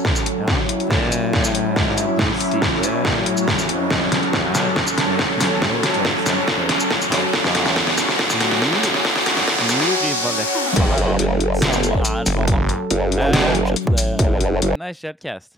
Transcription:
Already playing: F#3 C#4 A4, riser
0.05 kick, snare
0.16 shaker
0.26 closed hi-hat
0.48 E4, kick, snare
0.69 closed hi-hat
0.80 closed hi-hat
0.90 kick, snare
1.12 closed hi-hat, shaker
1.33 kick, snare
1.44 shaker
1.55 closed hi-hat
1.76 kick, snare
1.98 closed hi-hat, shaker
2.19 kick, snare
2.41 closed hi-hat
2.51 closed hi-hat
2.62 kick, snare
2.83 closed hi-hat, shaker
3.05 kick, snare
3.26 closed hi-hat
3.37 shaker
3.48 kick, snare
3.59 shaker
3.69 closed hi-hat
3.90 A4, kick, snare
4.12 snare, closed hi-hat
4.23 closed hi-hat
4.33 kick, snare
4.55 snare, closed hi-hat, shaker
4.76 kick, snare
4.87 shaker
4.98 snare, closed hi-hat
5.19 kick, snare
5.40 snare, open hi-hat, shaker
5.62 kick, snare
5.83 snare, closed hi-hat
5.94 closed hi-hat
6.05 kick, snare
6.26 snare, closed hi-hat, shaker
6.48 kick, snare
6.69 snare, closed hi-hat
6.80 shaker
6.91 kick, snare
7.01 shaker
7.12 snare, open hi-hat
7.33 F#4, kick, snare
7.44 snare
7.55 snare, closed hi-hat
7.66 snare, closed hi-hat
7.76 kick, snare
7.87 snare
7.98 snare, closed hi-hat, shaker
8.09 snare
8.19 kick, snare
8.30 snare, shaker
8.40 snare, closed hi-hat
8.51 snare
8.62 kick, snare
8.73 snare
8.83 snare, open hi-hat, shaker
8.94 snare
9.05 kick, snare
9.16 snare
9.26 snare, closed hi-hat
9.37 snare, closed hi-hat
9.48 kick, snare
9.59 snare
9.69 snare, closed hi-hat, shaker
9.80 snare
10.55 high tom
10.66 mid tom
10.76 F#1 F#3 C#4 A4, kick, closed hi-hat, crash
10.98 closed hi-hat
11.19 F#1, closed hi-hat
11.40 closed hi-hat
11.62 snare, closed hi-hat
11.73 shaker
11.83 closed hi-hat, shaker
11.94 kick
12.05 closed hi-hat, shaker
12.26 F#1, open hi-hat, shaker
12.48 kick, closed hi-hat
12.69 closed hi-hat
12.90 F#1, closed hi-hat
13.12 closed hi-hat
13.33 snare, closed hi-hat
13.55 closed hi-hat
13.76 closed hi-hat
13.87 kick
13.98 open hi-hat, shaker
14.19 F#1 C#5, kick, closed hi-hat
14.41 closed hi-hat
14.62 F#1, closed hi-hat

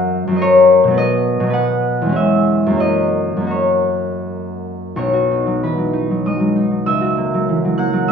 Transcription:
Already playing: F#2 F#3 C#4 A#4 F#5
0.28 F#2 F#3
0.35 C#4 A#4 D#5
0.42 C#5
0.84 B2 F#3
0.91 B3 B4
0.98 D#5
1.40 B2 F#3
1.47 B3 B4
1.53 F#5
2.02 E2 G#3
2.09 C#4 G#4
2.16 E5
2.67 F#2 A#3
2.74 C#4 F#4
2.80 D#5
3.37 F#2 A#3
3.44 C#4 F#4
3.51 C#5
4.96 B1 C#5 C#6
5.13 F#4
5.31 D#4
5.47 F#3
5.63 E3 B4 B5
5.78 F#3
5.93 D#4
6.11 F#3
6.26 G#3 D#5 D#6
6.40 F#3
6.56 D#4
6.71 F#3
6.86 C#2 E5 E6
7.01 F#4
7.17 A#3
7.34 F#3
7.49 E3
7.65 F#3
7.78 A#3 F#5 F#6
7.93 F#3
8.08 G#3 E6

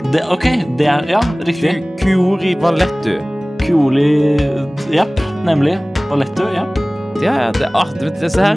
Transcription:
Already playing: E3 B3 F#4
0.04 F#3 G#4
0.23 B3
0.42 E3, kick
0.62 F#4
0.82 F#3 E4
1.03 B3
1.22 E3, kick, clap
1.41 F#4
1.61 F#3
1.81 B3
2.01 C#3 F#4, kick
2.21 D#4
2.40 G#3
2.60 C#4
2.80 C#3 G#4, kick, clap
3.00 D#4
3.20 G#3
3.41 C#4
3.60 C#3 D#4, kick
3.80 D#4
4.00 G#3
4.19 C#4
4.38 C#3, kick, snare
4.58 D#4
4.77 G#3, snare
4.96 C#4, snare
5.16 G#2 F#4, kick
5.36 D#4
5.56 F#3
5.76 B3
5.96 G#2 G#4, kick, clap
6.15 D#4
6.35 F#3 F#4
6.55 B3
6.76 G#2 G#4, kick
6.96 D#4
7.15 F#3 G#4
7.34 B3
7.54 G#2 B4, kick, clap
7.75 D#4
7.95 F#3
8.15 B3
8.34 B2 A#4, kick

